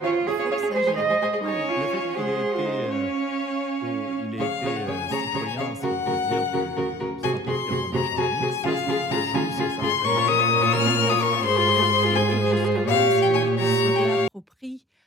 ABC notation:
X:1
M:6/8
L:1/16
Q:3/8=85
K:Db
V:1 name="Violin"
f z d f f d a a e a a e | a6 g6 | f8- f2 z2 | f3 g a2 b3 a f2 |
g8- g2 z2 | a2 c'4 b2 a4 | f4 b2 a4 c'2 | [K:Fm] d'2 e'4 f'3 e' d'2 |
c'6 a4 z2 | f3 g a2 b3 g f2 |]
V:2 name="Violin"
d z A d d A c c A c c A | d6 c6 | d8- d2 z2 | d2 d2 d2 d2 d2 d2 |
B2 B2 B2 B2 B2 B2 | A2 A2 A2 A2 A2 A2 | A2 A2 A2 A2 A2 A2 | [K:Fm] B d B d B d B d B d B d |
c A c A c A c A c A c A | d6 d6 |]
V:3 name="Viola"
D z D D D D A, A, A, A, A, A, | D6 A,6 | D8- D2 z2 | A2 A2 A2 A2 A2 A2 |
G2 G2 G2 G2 G2 G2 | G2 G2 G2 G2 G2 G2 | F2 F2 F2 F2 F2 F2 | [K:Fm] D F D F D F D F D F D F |
A F A F A F A F A F A F | G6 G6 |]
V:4 name="Cello" clef=bass
F2 A4 c2 e4 | E2 F4 A3 F E2 | D8- D2 z2 | D,2 D,2 D,2 D,2 D,2 D,2 |
D,2 D,2 D,2 D,2 D,2 D,2 | C,2 C,2 C,2 C,2 C,2 C,2 | D,2 D,2 D,2 D,2 D,2 D,2 | [K:Fm] B,,12 |
A,,12 | B,,12 |]